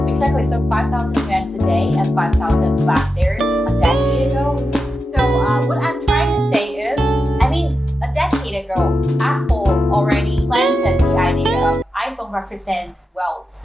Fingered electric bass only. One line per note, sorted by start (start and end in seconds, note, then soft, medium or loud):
0.00 0.19 D2 medium
0.27 1.40 D2 loud
1.60 1.84 F#2 medium
1.89 2.27 D3 medium
2.51 2.74 D2 medium
2.79 2.92 D3 medium
2.95 3.33 F#1 medium
3.68 3.82 A#1 medium
3.84 4.98 B1 medium
5.17 5.42 B1 medium
5.48 5.85 B2 medium
6.09 6.32 B1 medium
6.38 6.51 B2 medium
6.98 7.36 C2 medium
7.42 8.56 C#2 medium
8.78 9.01 C#2 medium
9.06 9.43 C#3 medium
9.66 9.90 C#2 medium
9.95 10.09 C#3 medium
10.11 10.49 C#2 medium
10.85 10.98 F1 medium
11.00 11.82 F#1 medium